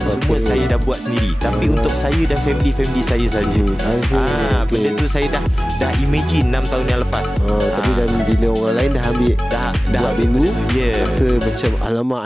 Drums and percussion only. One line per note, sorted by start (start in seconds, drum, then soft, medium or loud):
0.10 closed hi-hat soft
0.10 shaker soft
0.22 kick loud
0.22 clap loud
0.22 closed hi-hat medium
0.22 shaker soft
0.34 closed hi-hat soft
0.34 shaker soft
0.46 open hi-hat loud
0.46 shaker medium
0.58 closed hi-hat soft
0.58 shaker soft
0.70 kick loud
0.70 closed hi-hat medium
0.70 shaker soft
0.82 closed hi-hat soft
0.82 shaker soft
0.93 open hi-hat loud
0.93 shaker medium
1.05 closed hi-hat soft
1.05 shaker soft
1.17 kick loud
1.17 clap loud
1.17 closed hi-hat medium
1.17 shaker soft
1.29 closed hi-hat soft
1.29 high woodblock medium
1.29 shaker soft
1.41 open hi-hat loud
1.41 shaker medium
1.53 closed hi-hat soft
1.53 high woodblock medium
1.53 shaker soft
1.65 kick loud
1.65 closed hi-hat medium
1.65 shaker soft
1.77 closed hi-hat soft
1.77 high woodblock medium
1.77 shaker soft
1.89 open hi-hat loud
1.89 shaker medium
2.01 closed hi-hat soft
2.01 shaker soft
2.13 kick loud
2.13 clap loud
2.13 closed hi-hat medium
2.13 shaker soft
2.24 closed hi-hat soft
2.24 shaker soft
2.36 open hi-hat loud
2.36 shaker medium
2.48 closed hi-hat soft
2.48 shaker soft
2.60 kick loud
2.60 closed hi-hat medium
2.60 shaker soft
2.72 closed hi-hat soft
2.72 shaker soft
2.84 open hi-hat loud
2.84 shaker medium
2.96 closed hi-hat soft
2.96 shaker soft
3.08 kick loud
3.08 clap loud
3.08 closed hi-hat medium
3.08 shaker soft
3.20 closed hi-hat soft
3.20 high woodblock medium
3.20 shaker soft
3.32 open hi-hat loud
3.32 shaker medium
3.44 closed hi-hat soft
3.44 high woodblock medium
3.44 shaker soft
3.55 kick loud
3.55 closed hi-hat medium
3.55 shaker soft
3.67 closed hi-hat soft
3.67 high woodblock medium
3.67 shaker soft
3.79 open hi-hat loud
3.79 shaker medium
3.91 closed hi-hat soft
3.91 shaker soft
4.03 kick loud
4.03 clap loud
4.03 closed hi-hat medium
4.03 shaker soft
4.15 closed hi-hat soft
4.15 shaker soft
4.27 open hi-hat loud
4.27 shaker medium
4.39 closed hi-hat soft
4.39 shaker soft
4.51 kick loud
4.51 closed hi-hat medium
4.51 shaker soft
4.63 closed hi-hat soft
4.63 shaker soft
4.74 open hi-hat loud
4.74 shaker medium
4.86 closed hi-hat soft
4.86 shaker soft
4.98 kick loud
4.98 clap loud
4.98 closed hi-hat medium
4.98 shaker soft
5.10 closed hi-hat soft
5.10 high woodblock medium
5.10 shaker soft
5.22 open hi-hat loud
5.22 shaker medium
5.34 closed hi-hat soft
5.34 high woodblock medium
5.34 shaker soft
5.46 kick loud
5.46 closed hi-hat medium
5.46 shaker soft
5.58 closed hi-hat soft
5.58 high woodblock medium
5.58 shaker soft
5.70 open hi-hat loud
5.70 shaker medium
5.82 closed hi-hat soft
5.82 shaker soft
5.93 kick loud
5.93 clap loud
5.93 closed hi-hat medium
5.93 shaker soft
6.05 closed hi-hat soft
6.05 shaker soft
6.17 open hi-hat loud
6.17 shaker medium
6.29 closed hi-hat soft
6.29 shaker soft
6.41 kick loud
6.41 closed hi-hat medium
6.41 shaker soft
6.53 closed hi-hat soft
6.53 shaker soft
6.65 open hi-hat loud
6.65 shaker medium
6.77 closed hi-hat soft
6.77 shaker soft
6.89 kick loud
6.89 clap loud
6.89 closed hi-hat medium
6.89 shaker soft
7.01 closed hi-hat soft
7.01 high woodblock medium
7.01 shaker soft
7.13 open hi-hat loud
7.13 shaker medium
7.24 closed hi-hat soft
7.24 high woodblock medium
7.24 shaker soft
7.36 kick loud
7.36 closed hi-hat medium
7.36 shaker soft
7.48 closed hi-hat soft
7.48 high woodblock medium
7.48 shaker soft
7.60 open hi-hat loud
7.60 shaker medium
7.72 closed hi-hat soft
7.72 shaker soft
7.84 kick loud
7.84 clap loud
7.84 closed hi-hat medium
7.84 shaker soft
7.96 closed hi-hat soft
7.96 shaker soft
8.08 open hi-hat loud
8.08 shaker medium
8.20 closed hi-hat soft
8.20 shaker soft
8.32 kick loud
8.32 closed hi-hat medium
8.32 shaker soft
8.44 closed hi-hat soft
8.44 shaker soft
8.55 open hi-hat loud
8.55 shaker medium
8.67 closed hi-hat soft
8.67 shaker soft
8.79 kick loud
8.79 clap loud
8.79 closed hi-hat medium
8.79 shaker soft
8.91 closed hi-hat soft
8.91 high woodblock medium
8.91 shaker soft
9.03 open hi-hat loud
9.03 shaker medium
9.15 closed hi-hat soft
9.15 high woodblock medium
9.15 shaker soft
9.27 kick loud
9.27 closed hi-hat medium
9.27 shaker soft
9.39 closed hi-hat soft
9.39 high woodblock medium
9.39 shaker soft
9.51 open hi-hat loud
9.51 shaker medium
9.63 closed hi-hat soft
9.63 shaker soft
9.74 kick loud
9.74 clap loud
9.74 closed hi-hat medium
9.74 shaker soft
9.86 closed hi-hat soft
9.86 shaker soft
9.98 open hi-hat loud
9.98 shaker medium
10.10 closed hi-hat soft
10.10 shaker soft
10.22 kick loud
10.22 closed hi-hat medium
10.22 shaker soft
10.34 closed hi-hat soft
10.34 shaker soft
10.46 open hi-hat loud
10.46 shaker medium
10.58 closed hi-hat soft
10.58 shaker soft
10.70 kick loud
10.70 clap loud
10.70 closed hi-hat medium
10.70 shaker soft
10.82 closed hi-hat soft
10.82 high woodblock medium
10.82 shaker soft
10.94 open hi-hat loud
10.94 shaker medium
11.05 closed hi-hat soft
11.05 high woodblock medium
11.05 shaker soft
11.17 kick loud
11.17 closed hi-hat medium
11.17 shaker soft
11.29 closed hi-hat soft
11.29 high woodblock medium
11.29 shaker soft
11.41 open hi-hat loud
11.41 shaker medium
11.53 closed hi-hat soft
11.53 shaker soft
11.65 kick loud
11.65 clap loud
11.65 closed hi-hat medium
11.65 shaker soft
11.77 closed hi-hat soft
11.77 shaker soft